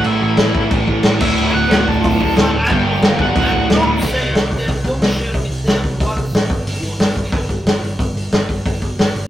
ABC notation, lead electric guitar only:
X:1
M:4/4
L:1/8
Q:1/4=181
K:D
V:1 name="Lead electric guitar"
[Ee] [Ee]3 z3 [Ee]- | [Ee] [Ff]2 [Aa]4- [Aa] | [Gg]3 [Ff]3 z2 | z8 |
z8 | z8 | z8 |]